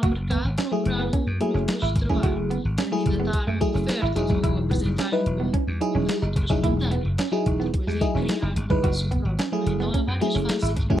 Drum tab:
HH |x-x-x-x-x-x-x-x-|x-x-x-x-x-x-x-x-|x-x-x-x-x-x-x-x-|x-x-x-x-x-x-x-x-|
SD |----o-------o---|----o-------o---|----o-------o---|----o-------o---|
BD |o-o-----o-----oo|o-----o-o-o----o|o-o-----o-----oo|o-----o-o-o----o|

HH |x-x-x-x-x-x-x-x-|
SD |----o-------o---|
BD |o-o-----o-----oo|